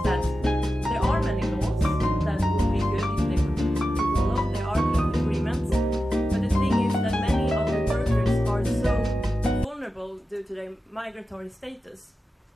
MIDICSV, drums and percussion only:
0, 0, Header, 1, 2, 480
1, 0, Start_track
1, 0, Tempo, 391134
1, 1258, Time_signature, 4, 2, 24, 8
1, 11839, End_track
2, 0, Start_track
2, 0, Title_t, "Drums"
2, 41, Note_on_c, 9, 82, 62
2, 52, Note_on_c, 9, 36, 23
2, 57, Note_on_c, 9, 38, 25
2, 164, Note_off_c, 9, 82, 0
2, 175, Note_off_c, 9, 36, 0
2, 179, Note_off_c, 9, 38, 0
2, 274, Note_on_c, 9, 82, 62
2, 292, Note_on_c, 9, 36, 57
2, 293, Note_on_c, 9, 38, 23
2, 397, Note_off_c, 9, 82, 0
2, 415, Note_off_c, 9, 36, 0
2, 416, Note_off_c, 9, 38, 0
2, 527, Note_on_c, 9, 82, 27
2, 536, Note_on_c, 9, 38, 23
2, 649, Note_off_c, 9, 82, 0
2, 658, Note_off_c, 9, 38, 0
2, 766, Note_on_c, 9, 82, 58
2, 775, Note_on_c, 9, 37, 57
2, 775, Note_on_c, 9, 38, 24
2, 889, Note_off_c, 9, 82, 0
2, 898, Note_off_c, 9, 37, 0
2, 898, Note_off_c, 9, 38, 0
2, 1010, Note_on_c, 9, 82, 64
2, 1018, Note_on_c, 9, 36, 23
2, 1022, Note_on_c, 9, 38, 23
2, 1133, Note_off_c, 9, 82, 0
2, 1141, Note_off_c, 9, 36, 0
2, 1144, Note_off_c, 9, 38, 0
2, 1248, Note_on_c, 9, 82, 65
2, 1258, Note_on_c, 9, 36, 56
2, 1260, Note_on_c, 9, 38, 24
2, 1371, Note_off_c, 9, 82, 0
2, 1380, Note_off_c, 9, 36, 0
2, 1383, Note_off_c, 9, 38, 0
2, 1496, Note_on_c, 9, 82, 26
2, 1499, Note_on_c, 9, 38, 24
2, 1619, Note_off_c, 9, 82, 0
2, 1622, Note_off_c, 9, 38, 0
2, 1740, Note_on_c, 9, 37, 61
2, 1740, Note_on_c, 9, 38, 24
2, 1863, Note_off_c, 9, 37, 0
2, 1863, Note_off_c, 9, 38, 0
2, 1980, Note_on_c, 9, 36, 26
2, 1982, Note_on_c, 9, 82, 61
2, 1987, Note_on_c, 9, 38, 23
2, 2103, Note_off_c, 9, 36, 0
2, 2104, Note_off_c, 9, 82, 0
2, 2110, Note_off_c, 9, 38, 0
2, 2217, Note_on_c, 9, 38, 23
2, 2220, Note_on_c, 9, 36, 57
2, 2227, Note_on_c, 9, 82, 59
2, 2340, Note_off_c, 9, 38, 0
2, 2342, Note_off_c, 9, 36, 0
2, 2350, Note_off_c, 9, 82, 0
2, 2457, Note_on_c, 9, 37, 59
2, 2457, Note_on_c, 9, 38, 25
2, 2457, Note_on_c, 9, 82, 26
2, 2580, Note_off_c, 9, 37, 0
2, 2580, Note_off_c, 9, 38, 0
2, 2580, Note_off_c, 9, 82, 0
2, 2705, Note_on_c, 9, 38, 24
2, 2828, Note_off_c, 9, 38, 0
2, 2932, Note_on_c, 9, 82, 64
2, 2940, Note_on_c, 9, 36, 23
2, 2944, Note_on_c, 9, 38, 23
2, 3055, Note_off_c, 9, 82, 0
2, 3063, Note_off_c, 9, 36, 0
2, 3066, Note_off_c, 9, 38, 0
2, 3176, Note_on_c, 9, 82, 66
2, 3180, Note_on_c, 9, 36, 60
2, 3180, Note_on_c, 9, 37, 58
2, 3180, Note_on_c, 9, 38, 22
2, 3299, Note_off_c, 9, 82, 0
2, 3303, Note_off_c, 9, 36, 0
2, 3303, Note_off_c, 9, 37, 0
2, 3303, Note_off_c, 9, 38, 0
2, 3418, Note_on_c, 9, 82, 26
2, 3421, Note_on_c, 9, 38, 24
2, 3541, Note_off_c, 9, 82, 0
2, 3544, Note_off_c, 9, 38, 0
2, 3660, Note_on_c, 9, 37, 57
2, 3660, Note_on_c, 9, 38, 25
2, 3782, Note_off_c, 9, 37, 0
2, 3782, Note_off_c, 9, 38, 0
2, 3893, Note_on_c, 9, 82, 65
2, 3897, Note_on_c, 9, 36, 25
2, 3897, Note_on_c, 9, 38, 24
2, 4015, Note_off_c, 9, 82, 0
2, 4020, Note_off_c, 9, 36, 0
2, 4020, Note_off_c, 9, 38, 0
2, 4131, Note_on_c, 9, 82, 62
2, 4132, Note_on_c, 9, 38, 24
2, 4135, Note_on_c, 9, 36, 60
2, 4254, Note_off_c, 9, 82, 0
2, 4255, Note_off_c, 9, 38, 0
2, 4258, Note_off_c, 9, 36, 0
2, 4375, Note_on_c, 9, 82, 26
2, 4378, Note_on_c, 9, 38, 25
2, 4498, Note_off_c, 9, 82, 0
2, 4501, Note_off_c, 9, 38, 0
2, 4611, Note_on_c, 9, 82, 56
2, 4618, Note_on_c, 9, 37, 55
2, 4618, Note_on_c, 9, 38, 24
2, 4733, Note_off_c, 9, 82, 0
2, 4741, Note_off_c, 9, 37, 0
2, 4741, Note_off_c, 9, 38, 0
2, 4855, Note_on_c, 9, 82, 65
2, 4858, Note_on_c, 9, 36, 23
2, 4861, Note_on_c, 9, 38, 23
2, 4978, Note_off_c, 9, 82, 0
2, 4981, Note_off_c, 9, 36, 0
2, 4984, Note_off_c, 9, 38, 0
2, 5094, Note_on_c, 9, 82, 64
2, 5098, Note_on_c, 9, 38, 24
2, 5099, Note_on_c, 9, 36, 61
2, 5217, Note_off_c, 9, 82, 0
2, 5221, Note_off_c, 9, 36, 0
2, 5221, Note_off_c, 9, 38, 0
2, 5339, Note_on_c, 9, 82, 25
2, 5341, Note_on_c, 9, 38, 25
2, 5462, Note_off_c, 9, 82, 0
2, 5463, Note_off_c, 9, 38, 0
2, 5578, Note_on_c, 9, 82, 55
2, 5581, Note_on_c, 9, 37, 64
2, 5581, Note_on_c, 9, 38, 25
2, 5701, Note_off_c, 9, 82, 0
2, 5703, Note_off_c, 9, 37, 0
2, 5703, Note_off_c, 9, 38, 0
2, 5821, Note_on_c, 9, 82, 66
2, 5823, Note_on_c, 9, 36, 25
2, 5825, Note_on_c, 9, 38, 25
2, 5943, Note_off_c, 9, 82, 0
2, 5946, Note_off_c, 9, 36, 0
2, 5947, Note_off_c, 9, 38, 0
2, 6063, Note_on_c, 9, 36, 58
2, 6063, Note_on_c, 9, 38, 24
2, 6063, Note_on_c, 9, 82, 67
2, 6186, Note_off_c, 9, 36, 0
2, 6186, Note_off_c, 9, 38, 0
2, 6186, Note_off_c, 9, 82, 0
2, 6299, Note_on_c, 9, 82, 27
2, 6304, Note_on_c, 9, 37, 58
2, 6304, Note_on_c, 9, 38, 23
2, 6422, Note_off_c, 9, 82, 0
2, 6427, Note_off_c, 9, 37, 0
2, 6427, Note_off_c, 9, 38, 0
2, 6544, Note_on_c, 9, 38, 23
2, 6667, Note_off_c, 9, 38, 0
2, 6783, Note_on_c, 9, 36, 24
2, 6783, Note_on_c, 9, 38, 22
2, 6783, Note_on_c, 9, 82, 66
2, 6905, Note_off_c, 9, 36, 0
2, 6905, Note_off_c, 9, 82, 0
2, 6906, Note_off_c, 9, 38, 0
2, 7019, Note_on_c, 9, 37, 57
2, 7019, Note_on_c, 9, 38, 22
2, 7024, Note_on_c, 9, 36, 55
2, 7031, Note_on_c, 9, 82, 63
2, 7142, Note_off_c, 9, 37, 0
2, 7142, Note_off_c, 9, 38, 0
2, 7146, Note_off_c, 9, 36, 0
2, 7154, Note_off_c, 9, 82, 0
2, 7266, Note_on_c, 9, 82, 26
2, 7267, Note_on_c, 9, 38, 24
2, 7388, Note_off_c, 9, 82, 0
2, 7390, Note_off_c, 9, 38, 0
2, 7500, Note_on_c, 9, 82, 58
2, 7506, Note_on_c, 9, 37, 59
2, 7506, Note_on_c, 9, 38, 26
2, 7622, Note_off_c, 9, 82, 0
2, 7629, Note_off_c, 9, 37, 0
2, 7629, Note_off_c, 9, 38, 0
2, 7732, Note_on_c, 9, 82, 67
2, 7746, Note_on_c, 9, 36, 24
2, 7754, Note_on_c, 9, 38, 26
2, 7855, Note_off_c, 9, 82, 0
2, 7868, Note_off_c, 9, 36, 0
2, 7877, Note_off_c, 9, 38, 0
2, 7973, Note_on_c, 9, 82, 63
2, 7984, Note_on_c, 9, 36, 62
2, 7986, Note_on_c, 9, 38, 23
2, 8096, Note_off_c, 9, 82, 0
2, 8107, Note_off_c, 9, 36, 0
2, 8109, Note_off_c, 9, 38, 0
2, 8222, Note_on_c, 9, 82, 26
2, 8225, Note_on_c, 9, 38, 24
2, 8345, Note_off_c, 9, 82, 0
2, 8348, Note_off_c, 9, 38, 0
2, 8462, Note_on_c, 9, 82, 59
2, 8465, Note_on_c, 9, 37, 58
2, 8465, Note_on_c, 9, 38, 24
2, 8585, Note_off_c, 9, 82, 0
2, 8588, Note_off_c, 9, 37, 0
2, 8588, Note_off_c, 9, 38, 0
2, 8695, Note_on_c, 9, 82, 61
2, 8699, Note_on_c, 9, 36, 23
2, 8699, Note_on_c, 9, 38, 22
2, 8818, Note_off_c, 9, 82, 0
2, 8821, Note_off_c, 9, 36, 0
2, 8822, Note_off_c, 9, 38, 0
2, 8933, Note_on_c, 9, 82, 65
2, 8937, Note_on_c, 9, 38, 24
2, 8938, Note_on_c, 9, 36, 58
2, 9056, Note_off_c, 9, 82, 0
2, 9060, Note_off_c, 9, 38, 0
2, 9061, Note_off_c, 9, 36, 0
2, 9174, Note_on_c, 9, 38, 24
2, 9183, Note_on_c, 9, 82, 26
2, 9297, Note_off_c, 9, 38, 0
2, 9306, Note_off_c, 9, 82, 0
2, 9411, Note_on_c, 9, 37, 63
2, 9411, Note_on_c, 9, 38, 25
2, 9534, Note_off_c, 9, 37, 0
2, 9534, Note_off_c, 9, 38, 0
2, 9653, Note_on_c, 9, 38, 24
2, 9656, Note_on_c, 9, 36, 24
2, 9660, Note_on_c, 9, 82, 67
2, 9776, Note_off_c, 9, 38, 0
2, 9779, Note_off_c, 9, 36, 0
2, 9783, Note_off_c, 9, 82, 0
2, 9889, Note_on_c, 9, 38, 26
2, 9894, Note_on_c, 9, 36, 61
2, 9896, Note_on_c, 9, 82, 64
2, 10011, Note_off_c, 9, 38, 0
2, 10017, Note_off_c, 9, 36, 0
2, 10019, Note_off_c, 9, 82, 0
2, 10135, Note_on_c, 9, 37, 61
2, 10135, Note_on_c, 9, 38, 24
2, 10140, Note_on_c, 9, 82, 28
2, 10257, Note_off_c, 9, 37, 0
2, 10257, Note_off_c, 9, 38, 0
2, 10263, Note_off_c, 9, 82, 0
2, 10376, Note_on_c, 9, 82, 57
2, 10378, Note_on_c, 9, 38, 23
2, 10498, Note_off_c, 9, 82, 0
2, 10501, Note_off_c, 9, 38, 0
2, 10614, Note_on_c, 9, 82, 65
2, 10616, Note_on_c, 9, 36, 24
2, 10618, Note_on_c, 9, 38, 24
2, 10737, Note_off_c, 9, 82, 0
2, 10739, Note_off_c, 9, 36, 0
2, 10740, Note_off_c, 9, 38, 0
2, 10850, Note_on_c, 9, 82, 61
2, 10853, Note_on_c, 9, 37, 57
2, 10853, Note_on_c, 9, 38, 22
2, 10856, Note_on_c, 9, 36, 58
2, 10972, Note_off_c, 9, 82, 0
2, 10975, Note_off_c, 9, 37, 0
2, 10975, Note_off_c, 9, 38, 0
2, 10979, Note_off_c, 9, 36, 0
2, 11087, Note_on_c, 9, 82, 25
2, 11096, Note_on_c, 9, 38, 23
2, 11210, Note_off_c, 9, 82, 0
2, 11219, Note_off_c, 9, 38, 0
2, 11324, Note_on_c, 9, 82, 50
2, 11335, Note_on_c, 9, 37, 62
2, 11335, Note_on_c, 9, 38, 24
2, 11447, Note_off_c, 9, 82, 0
2, 11458, Note_off_c, 9, 37, 0
2, 11458, Note_off_c, 9, 38, 0
2, 11572, Note_on_c, 9, 82, 67
2, 11578, Note_on_c, 9, 36, 24
2, 11580, Note_on_c, 9, 38, 24
2, 11694, Note_off_c, 9, 82, 0
2, 11701, Note_off_c, 9, 36, 0
2, 11702, Note_off_c, 9, 38, 0
2, 11839, End_track
0, 0, End_of_file